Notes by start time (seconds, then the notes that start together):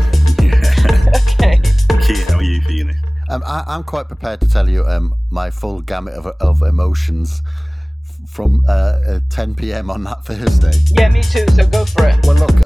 0.13 D2, open hi-hat, shaker
0.27 closed hi-hat, shaker
0.39 C2, kick, closed hi-hat, shaker
0.53 cross-stick
0.64 open hi-hat, shaker
0.78 kick, closed hi-hat, shaker
0.89 G1, kick, cross-stick, closed hi-hat, shaker
1.03 mid tom
1.14 open hi-hat, shaker
1.28 closed hi-hat, shaker
1.39 G1, kick, closed hi-hat, shaker
1.65 mid tom, open hi-hat, shaker
1.78 closed hi-hat, shaker
1.90 kick, cross-stick, closed hi-hat, shaker
2.15 open hi-hat, shaker
2.29 E2, closed hi-hat, shaker
2.40 D2
4.42 A1
6.44 D2
8.45 C2
10.47 D2, kick, closed hi-hat, shaker
10.61 closed hi-hat
10.72 open hi-hat, shaker
10.86 closed hi-hat, shaker
10.97 kick, cross-stick, closed hi-hat, shaker
11.11 mid tom
11.23 open hi-hat, shaker
11.36 closed hi-hat, shaker
11.48 kick, closed hi-hat, mid tom, shaker
11.62 closed hi-hat
11.73 mid tom, open hi-hat, shaker
11.87 closed hi-hat, shaker
11.98 kick, cross-stick, closed hi-hat, shaker
12.23 D2, open hi-hat, shaker
12.37 closed hi-hat, shaker
12.49 A1, kick, closed hi-hat, shaker